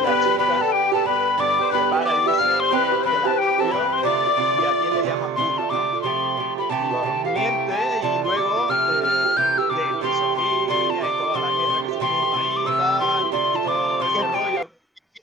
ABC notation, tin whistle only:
X:1
M:4/4
L:1/8
Q:"Swing" 1/4=181
K:Ddor
V:1 name="Tin whistle"
b2 b a g a b2 | d'2 b z d' e' f' c' | b2 b a g a b c' | d'6 z2 |
c' a d'2 c'3 b | a3 f g2 a2 | a c' d'2 f'2 f'2 | g' e' d'2 c'2 c'2 |
c' a d'2 c'3 z | c'3 d' e'2 c'2 | c' a d'2 c' a g f |]